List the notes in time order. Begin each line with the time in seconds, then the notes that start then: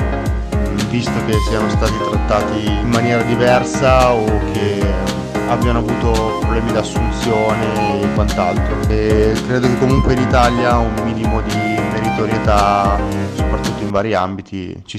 Already playing: C#3 F3 G#3 F4 G#4
0.00 G#1 D#5
0.12 C#4 F4 G#4 D#5
0.26 kick, closed hi-hat
0.52 C#2 C#4 F4 G#4 C#5 D#5, kick, closed hi-hat
0.66 closed hi-hat
0.79 snare, clap, closed hi-hat
1.06 C#2, open hi-hat
1.20 closed hi-hat
1.33 C3 F3 G#3 D#4 F4 C6, kick, closed hi-hat, crash
1.46 D#4 F4 G#4 C5
1.60 G#1, closed hi-hat
1.73 G#5, kick
1.86 C6, snare, clap, closed hi-hat
2.00 D#4 F4 G#4 C5
2.13 D#2 G#5, kick, closed hi-hat
2.40 D#4 F4 G#4 C5, closed hi-hat
2.67 G#1 D#4 F4 G#4 C5 G#5, kick, closed hi-hat
2.94 F5, snare, clap, closed hi-hat
3.20 C2 C3 G3 A#3 D#4 G4 A#4 C5, open hi-hat
3.34 closed hi-hat
3.47 G5, closed hi-hat
3.60 D#4 G4 A#4 D#5
3.74 C2, closed hi-hat
3.88 D#5, kick
4.01 G5, snare, clap, closed hi-hat
4.27 G2 D#4 G4 A#4 D#5, kick, closed hi-hat
4.41 D#4 G4 A#4 D#5
4.55 closed hi-hat
4.81 C2 D#4 G4 A#4 C5 D#5, kick, closed hi-hat
5.08 snare, clap, closed hi-hat
5.35 C2 F3 G#3 D#4 F4 G#4 C5, open hi-hat
5.49 closed hi-hat
5.62 C6, kick, closed hi-hat
5.75 D#4 F4 G#4 C5
5.88 C2, closed hi-hat
6.02 G#5, kick
6.15 C6, snare, clap, closed hi-hat
6.28 D#4 F4 G#4 C5
6.42 C2 G#5, kick, closed hi-hat
6.68 D#4 F4 G#4 D#5, closed hi-hat
6.95 C2 D#4 F4 G#4 C5 G#5, kick, closed hi-hat
7.22 F5, snare, clap, closed hi-hat
7.49 C2, open hi-hat
7.62 D#4 F4 G#4 A#4, closed hi-hat
7.76 C#3 G#4 G#5, closed hi-hat
7.89 C#4 F4 G#4 C#5
8.03 C#2, closed hi-hat
8.16 D#5, kick
8.29 F5, snare, clap, closed hi-hat
8.56 G#1 C#4 F4 G#4 C#5 D#5, kick, closed hi-hat
8.70 C#4 F4 G#4 C#5
8.83 kick, closed hi-hat
9.10 C#2 C#4 F4 G#4 C#5 D#5, kick, closed hi-hat
9.23 closed hi-hat
9.37 snare, clap, closed hi-hat
9.63 C#2, open hi-hat
9.77 closed hi-hat
9.90 C3 G#3 D#4 C6, kick, closed hi-hat
10.04 D#4 F4 G#4 C5
10.17 G#1, closed hi-hat
10.30 G#5, kick
10.44 C6, snare, clap, closed hi-hat
10.57 D#4 F4 G#4 C5
10.70 D#2 G#5, kick, closed hi-hat
10.97 D#4 F4 G#4 C5, closed hi-hat
11.24 G#1 D#4 F4 G#4 D#5 G#5, kick, closed hi-hat
11.51 F5, snare, clap, closed hi-hat
11.78 C2 G3 A#3 D#4 G4 A#4 C5, open hi-hat
11.91 closed hi-hat
12.04 G5, closed hi-hat
12.18 D#4 G4 A#4 C5
12.31 C2, closed hi-hat
12.44 D#5, kick
12.58 G5, snare, clap, closed hi-hat
12.85 G2 D#4 G4 A#4 C5 D#5, kick, closed hi-hat
12.98 D#4 G4 A#4 C5
13.12 closed hi-hat
13.38 C2 D#4 G4 A#4 C5 D#5, kick, closed hi-hat
13.65 snare, clap, closed hi-hat